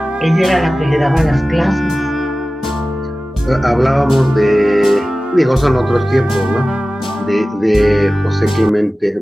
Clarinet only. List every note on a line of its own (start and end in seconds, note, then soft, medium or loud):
0.00 0.11 A3 medium
0.10 0.45 A#3 medium
0.47 0.85 C4 loud
0.83 1.22 E4 loud
1.20 1.33 C4 medium
1.20 1.25 D4 medium
1.32 3.00 D4 loud
3.37 4.06 D4 medium
4.10 4.48 D4 medium
4.47 5.49 C4 medium
5.49 5.58 C4 medium
5.56 6.31 A#3 medium
6.29 6.65 A3 medium
6.66 6.99 G3 medium
7.03 7.11 G3 medium
7.09 7.18 A3 medium
7.16 7.56 G3 medium
7.76 8.54 D4 loud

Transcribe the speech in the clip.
Ella era la que le daba las clases. Hablábamos de, digo, son otros tiempos, ¿no? De, de José Clemente,